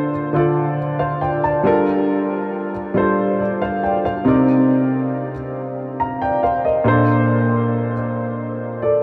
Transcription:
Already playing: D3 D4 F4 A4 C5
0.33 D3 D4 F4 A4 D5
0.99 C5 F5
1.21 D5 G5
1.44 D5 A5
1.63 G3 D4 F4 A4 A#4
2.94 G3 D4 F4 A4 C5
3.40 A4 D5
3.62 C5 F5
3.83 D5 G5
4.05 C5 F5
4.25 C3 C4 D#4 A#4 D5
6.00 F5 A#5
6.22 D5 G5
6.43 C5 F5
6.65 A#4 D#5
6.84 A#2 A#3 D4 A4 C5
8.82 A4 D5

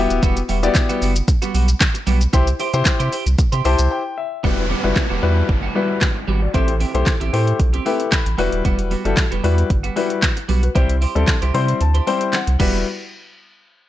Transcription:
Already playing: G3 B3 E4 F#4 G4 E5
0.10 D#1, muted clean electric guitar stroke, closed hi-hat, shaker
0.23 E1 G3 B3 F#4, kick, closed hi-hat, shaker
0.37 muted clean electric guitar stroke, closed hi-hat, shaker
0.49 E1 G3 B3 F#4 G4 E5, open hi-hat, shaker
0.63 G3 B3 E4 F#4 G4 D5, closed hi-hat, shaker
0.75 kick, snare, clap, closed hi-hat, shaker
0.89 G3 B3 F#4, closed hi-hat, shaker
1.02 F#1 G3 B3 F#4, open hi-hat, shaker
1.16 muted clean electric guitar stroke, closed hi-hat, shaker
1.28 muted clean electric guitar stroke, kick, closed hi-hat, shaker
1.42 G3 B3 F#4, closed hi-hat, shaker
1.54 B1 G3 B3 F#4, open hi-hat, shaker
1.68 muted clean electric guitar stroke, closed hi-hat, shaker
1.80 muted clean electric guitar stroke, kick, snare, clap, closed hi-hat, shaker
1.94 muted clean electric guitar stroke, closed hi-hat, shaker
2.07 B1 G3 B3 F#4, open hi-hat, shaker
2.21 muted clean electric guitar stroke, closed hi-hat, shaker
2.33 C2 E4 G4 C5, kick, closed hi-hat, shaker
2.47 muted clean electric guitar stroke, closed hi-hat, shaker
2.59 E4 G4 C5, open hi-hat, shaker
2.73 C3 E4 G4 C5, closed hi-hat, shaker
2.85 C3, muted clean electric guitar stroke, kick, snare, clap, closed hi-hat, shaker
3.00 C3 E4 G4 C5, closed hi-hat, shaker
3.12 E4 G4 C5, open hi-hat, shaker
3.26 C2, muted clean electric guitar stroke, closed hi-hat, shaker
3.38 muted clean electric guitar stroke, kick, closed hi-hat, shaker
3.52 C3 E4 G4 C5, closed hi-hat, shaker
3.64 C2 E4 G4 C5 A5, open hi-hat, shaker
3.79 C2, muted clean electric guitar stroke, closed hi-hat, shaker
3.91 G5
4.18 E5
4.43 E1 G3 B3 E4 F#4 B4, kick, downlifter
4.58 muted clean electric guitar stroke
4.70 G3 B3 F#4
4.84 F#1 G3 B3 E4 F#4 B4
4.96 muted clean electric guitar stroke, kick, snare, clap
5.10 E1 G3 B3 F#4
5.22 E2 G3 B3 E4 F#4 B4
5.36 muted clean electric guitar stroke
5.49 G1, muted clean electric guitar stroke, kick
5.63 G3 B3 F#4
5.75 G3 B3 E4 F#4 B4
5.89 muted clean electric guitar stroke
6.01 muted clean electric guitar stroke, kick, snare, clap
6.15 muted clean electric guitar stroke
6.28 G#1 G3 B3 F#4
6.42 F#4 D5, muted clean electric guitar stroke
6.54 A1 A3 C4 E4 G4 C5, kick, closed hi-hat
6.68 muted clean electric guitar stroke, closed hi-hat
6.80 C4 E4 G4, open hi-hat
6.94 B1 A3 C4 E4 G4 C5, closed hi-hat
7.06 kick, snare, clap, closed hi-hat
7.20 A1 C4 E4 G4, closed hi-hat
7.33 A2 A3 C4 E4 G4 C5, open hi-hat
7.47 muted clean electric guitar stroke, closed hi-hat
7.59 B1, muted clean electric guitar stroke, kick, closed hi-hat
7.73 C4 E4 G4, closed hi-hat
7.85 A3 C4 E4 G4 B4 E5, open hi-hat
7.99 muted clean electric guitar stroke, closed hi-hat
8.12 B5, muted clean electric guitar stroke, kick, snare, clap, closed hi-hat
8.25 A1, muted clean electric guitar stroke, closed hi-hat
8.38 E1 G3 B3 E4 F#4 B4, open hi-hat
8.52 D#1, muted clean electric guitar stroke, closed hi-hat
8.64 E1 G3 B3 F#4, kick, closed hi-hat
8.78 muted clean electric guitar stroke, closed hi-hat
8.91 G3 B3 F#4, open hi-hat
9.04 F#1 G3 B3 E4 F#4 A4, closed hi-hat
9.17 muted clean electric guitar stroke, kick, snare, clap, closed hi-hat
9.31 E1 G3 B3 F#4, closed hi-hat
9.43 E2 G3 B3 E4 F#4 B4, open hi-hat
9.57 muted clean electric guitar stroke, closed hi-hat
9.70 G1, muted clean electric guitar stroke, kick, closed hi-hat
9.83 G3 B3 F#4, closed hi-hat
9.96 G3 B3 E4 F#4 B4, open hi-hat
10.10 muted clean electric guitar stroke, closed hi-hat
10.22 muted clean electric guitar stroke, kick, snare, clap, closed hi-hat
10.36 muted clean electric guitar stroke, closed hi-hat
10.49 B1 G3 B3 F#4, open hi-hat
10.63 F#4 B4, muted clean electric guitar stroke, closed hi-hat
10.75 C2 G3 C4 E4 G4 C5, kick, closed hi-hat
10.89 muted clean electric guitar stroke, closed hi-hat
11.01 E4 G4 C5, open hi-hat
11.15 D2 G3 C4 E4 G4 A4 C5, closed hi-hat
11.27 kick, snare, clap, closed hi-hat
11.42 C2 E4 G4 C5, closed hi-hat
11.54 C3 G3 C4 E4 G4 C5 C6, open hi-hat
11.68 muted clean electric guitar stroke, closed hi-hat
11.81 D2 A5, muted clean electric guitar stroke, closed hi-hat
11.94 E4 G4 C5, closed hi-hat
12.07 G3 C4 E4 G4 C5 G5, open hi-hat
12.21 muted clean electric guitar stroke, closed hi-hat
12.33 F#5, muted clean electric guitar stroke, snare, clap, closed hi-hat
12.47 C2, muted clean electric guitar stroke, closed hi-hat
12.59 E1 G3 B3 E4 F#4 B4, kick, crash

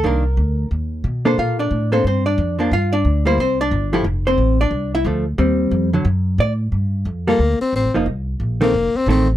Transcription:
0.04 C2 D#3 A#3 D4 A#4
0.37 D2
0.71 D#2
1.04 B2
1.25 A#3 D4 A4 C5
1.38 A#2 F4 F5
1.59 D4 D5
1.71 A2
1.92 A#3 C4 D4 A4 C5
2.04 G2 C4 C5
2.26 D4 D5
2.38 F2
2.59 F3 A#3 D4
2.71 G2 F4 F5
2.93 D4 D5
3.05 D2
3.25 G3 A#3 E4 C5
3.38 C2 C4 C5
3.61 D4 D5
3.71 G1
3.93 F3 A3 E4 G4
4.04 F1
4.27 C4 C5
4.38 A1
4.61 D4 D5
4.71 C2
4.95 E4 E5
5.05 D2 F3 A3
5.38 D#2 G3 C4
5.71 F2
5.93 D3 F#3
6.05 F#2
6.38 A2 D5
6.72 G2
7.05 F2
7.27 G3 A#3 F4 A4
7.39 D2
7.60 C4, muted upright bass stroke
7.73 A1 C4
7.84 G1
7.94 F1 F3 A#3 D#4
8.06 C2
8.40 A#1
8.61 D#3 A3 A#3 C4
8.74 F1
8.94 C4, muted upright bass stroke
9.06 A1 D#3 A3 C4
9.10 C4

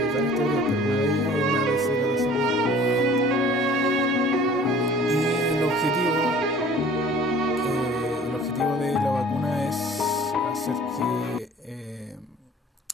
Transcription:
Already playing: D#2 A#3 D#4 G#4 A#4 D#5
0.00 D#4
0.18 A#3
0.33 F#4 A#4
0.51 D#4
0.66 G#2 B3 G#4
0.85 G#4
1.00 D#4
1.18 B3
1.32 G#4 C#5
1.50 D#4
1.66 B4
1.85 G#4
2.02 D#4
2.19 B3
2.33 G#4 A#4
2.50 D#4
2.65 B1 F#4 B4 C#5
2.82 F#4
2.98 C#4
3.15 B3
3.31 F#4 C#5
3.47 C#4
3.82 F#4
3.98 C#4
4.14 B3
4.32 F#4
4.48 C#4
4.65 B1 D#4 G#4 D#5
4.81 G#4
4.99 D#4
5.16 B3
5.35 G#4
5.54 D#4
5.70 A#4
5.89 G#4
6.05 D#4
6.24 B3
6.41 G#4
6.59 D#4 E4
6.77 D#2 A#3 F#4
6.95 A#4
7.11 D#4
7.31 A#3
7.50 A#4
7.68 D#4
8.03 A#4
8.23 D#4
8.40 A#3
8.60 A#4 G5
8.77 D#4
8.94 G#2 B3 D#4 D#5 G#5
9.29 B3
9.64 D#4
9.98 D#4 G#4 A#5
10.33 D#4 B5
10.65 B3
10.99 B1 F#4 G#4 C#5 B5
11.33 B3

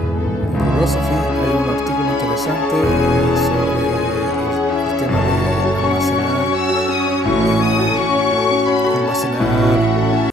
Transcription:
Already playing: E2 B2 E3 B3 E4 G#4 B4 E5
0.03 E2
0.10 E2
0.15 E2 B3 A4
0.26 E2
0.34 E2
0.43 E2
0.54 C#2 G#3 C#4 G#4 C#5 E5
0.58 C#4 G#4
0.74 C#4 G#4
0.93 E4 C#5
1.11 G#4
1.29 C#4 E4 G#5
1.47 C#5
1.52 C#4
1.68 G#3 G#4
1.86 C#4
2.07 E4 C#5 B5
2.25 G#4
2.45 C#4 E4 A5
2.62 C#4 C#5
2.82 E1 E2 G#3 G#5
3.00 C#4 G#4
3.17 E4 C#5 A5
3.36 G#4
3.54 C#4 E4 G#5
3.72 C#4 C#5
3.94 G#3 G#4
4.09 C#4
4.28 C#5
4.32 E4 F#5
4.47 G#4
4.52 G#4
4.70 C#4 E4 E5
4.90 C#4 C#5
5.09 F#1 F#2 A3 C#4 F#4 C#5 A5
5.28 C#4 F#4
5.47 F#4 C#5
5.64 F#4 A4
5.83 C#4 F#4 C#6
6.00 C#4 C#5
6.18 A3 F#4
6.36 C#4
6.52 F#4 C#5 E6
6.69 F#4 A4
6.89 C#4 F#4 D#6
7.07 C#4 C#5
7.25 A1 A2 A3 C#6
7.42 C#4 F#4
7.60 F#4 C#5 D#6
7.79 F#4 A4
7.97 C#4 F#4 C#6
8.15 C#4 C#5
8.31 A3 F#4
8.51 C#4
8.68 F#4 C#5 B5
8.84 F#4 A4
9.03 C#4 F#4 A5
9.23 C#4 C#5
9.40 A1 A2 C#4 E4 F#4 E5 F#5
9.60 E4 F#4
9.76 F#4 E5
9.96 F#4 A4
10.12 C#4 F#4 A5

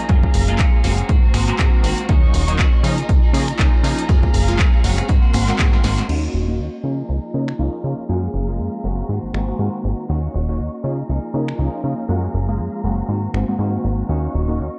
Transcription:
Already playing: A#5
0.00 A#3
0.08 F#2 F3 F#3 G#3 A#3 C#4 F4 G#4 F5, kick, closed hi-hat
0.23 kick, tambourine
0.34 F#1, open hi-hat, tambourine
0.47 G#3 A#3 C#4 F4 G#4, closed hi-hat, tambourine
0.58 F#2 F3 A#3 C#4 G#4, kick, clap, closed hi-hat
0.72 A#3 C#4 G#4, tambourine
0.83 F#1 F3 G#3 A#3 C4 C#4 F#4 G#4, open hi-hat, tambourine
0.97 A#3 C#4 G#4, closed hi-hat, tambourine
1.08 G#2 D#3 A#3 C4 F#4 C5 A#5, kick, closed hi-hat, tambourine
1.22 G#1 A#3 C4 F#4, tambourine
1.34 G#1 G#3 A#3 C4 F#4, finger snap, open hi-hat, tambourine
1.48 G#3 A#3 C4 F#4, clap, closed hi-hat
1.58 G#2 D#3 G#3 A#3 C4 F#4, kick, clap, closed hi-hat, tambourine
1.73 tambourine
1.83 G#1 D#3 A#3 C4 F#4, open hi-hat, tambourine
1.97 A#3 C4 F#4, closed hi-hat, tambourine
2.08 D#2 F#3 A#3 C#4 D#4 F#4 D#5 C#6, kick, closed hi-hat, tambourine
2.23 tambourine
2.34 D#1, open hi-hat, tambourine
2.47 F#3 A#3 C#4 D#4 F#4, closed hi-hat, tambourine
2.58 D#2 A#3 C#4 F#4, kick, clap, closed hi-hat, tambourine
2.73 tambourine
2.83 C#3 F3 A#3 C#4 D#4 F4 G#4 A#5, open hi-hat, tambourine
2.97 A#3 D#4 G#4, closed hi-hat, tambourine
3.09 C#2, kick, closed hi-hat, tambourine
3.22 A#3 D#4 G#4, tambourine
3.33 C#3 F3 A#3 C#4 G#4, open hi-hat, tambourine
3.48 finger snap, closed hi-hat, tambourine
3.58 C#2 F3 A#3 C#4 D#4 G#4, kick, clap, closed hi-hat, tambourine
3.73 tambourine
3.83 C#3 F3 A#3 C#4 D#4 G#4, open hi-hat, tambourine
3.97 A#3 D#4 G#4, closed hi-hat, tambourine
4.08 F#2 F3 F#3 G#3 A#3 C#4 F4 G#4 F5, kick, closed hi-hat, tambourine
4.23 kick, tambourine
4.34 F#1, open hi-hat, tambourine
4.47 G#3 A#3 C#4 F4 G#4, closed hi-hat, tambourine
4.59 F#2 F3 A#3 C#4 G#4, kick, clap, closed hi-hat
4.72 A#3 C#4 G#4, tambourine
4.83 F#1 F3 G#3 A#3 C4 C#4 F#4 G#4, open hi-hat, tambourine
4.97 A#3 C#4 G#4, finger snap, closed hi-hat, tambourine
5.08 G#2 D#3 A#3 C4 F#4 A#4 F#5 C6, kick, closed hi-hat, tambourine
5.22 G#1 A#3 C4 F#4, tambourine
5.33 G#1 G#3 A#3 C4 F#4, finger snap, open hi-hat, tambourine
5.48 G#3 A#3 C4 F#4, clap, closed hi-hat, tambourine
5.58 G#2 D#3 A#3 C4 F#4, kick, clap, closed hi-hat, tambourine
5.73 snare, tambourine
5.83 G#1 D#3 A#3 C4 F#4, snare, open hi-hat, tambourine
5.97 A#3 C4 F#4, snare, closed hi-hat, tambourine
6.08 D#2 A#3 C#4 D#4 F#4 D#5 C#6, crash
6.34 D#1
6.48 A#3 C#4 D#4 F#4
6.59 D#2
6.83 C#3 F3 A#3 C#4 D#4 F4 G#4 A#5
7.09 C#2
7.34 C#3 A#3 C#4 D#4 A#4, tambourine
7.48 finger snap
7.58 C#2 F3 A#3 C#4 D#4 F4 G#4
7.84 C#3 A#3 C#4 D#4 F4, tambourine
8.08 F#2 F3 G#3 A#3 C#4 F4 F#4 G#4 F5 A#5, tambourine
8.34 F#1, tambourine
8.48 G#3 A#3 F4, tambourine
8.59 F#2, tambourine
8.83 F#1 G#3 A#3 C4 C#4 F#4 G#4, tambourine
8.98 tambourine
9.08 G#2 D#3 A#3 C4 F#4 C5, tambourine
9.23 G#1
9.34 G#1 G#3 A#3 C4 F#4, finger snap
9.48 G#3 A#3 C4 F#4
9.58 G#2 D#3 G#3 A#3 C4 F#4
9.84 G#1, tambourine
9.99 tambourine
10.08 D#2 A#3 C#4 D#4 F#4 D#5 C#6, tambourine
10.34 D#1, tambourine
10.48 A#3 C#4 D#4 F#4, tambourine
10.59 D#2, tambourine
10.73 tambourine
10.83 C#3 A#3 C#4 D#4 F4 G#4 A#5, tambourine
10.97 tambourine
11.08 C#2 F3 A#3 D#4 G#4, tambourine
11.24 tambourine
11.34 C#3 A#3 C#4 D#4 A#4, tambourine
11.48 finger snap
11.58 C#2 F3 A#3 C#4 D#4 F4 G#4
11.84 C#3 A#3 C#4 D#4 F4, tambourine
11.98 tambourine
12.08 F#2 F3 G#3 A#3 C#4 F4 F#4 G#4 F5, tambourine
12.24 tambourine
12.34 F#1, tambourine
12.48 G#3 A#3 F4, tambourine
12.59 F#2, tambourine
12.74 tambourine
12.83 F#1 G#3 A#3 C4 C#4 F#4 G#4, tambourine
12.99 tambourine
13.08 G#2 D#3 A#3 C4 F#4 C5, tambourine
13.23 tambourine
13.34 G#1 G#3 A#3 C4 F#4, finger snap
13.48 G#2 G#3 A#3 C4 F#4
13.58 G#2 D#3 G#3 A#3 C4 F#4, tambourine
13.74 tambourine
13.84 G#1, tambourine
13.99 tambourine
14.08 D#2 A#3 C#4 D#4 F#4 D#5 C#6, tambourine
14.24 tambourine
14.34 D#1, tambourine
14.48 A#3 C#4 D#4 F#4, tambourine
14.59 D#2, tambourine
14.74 tambourine

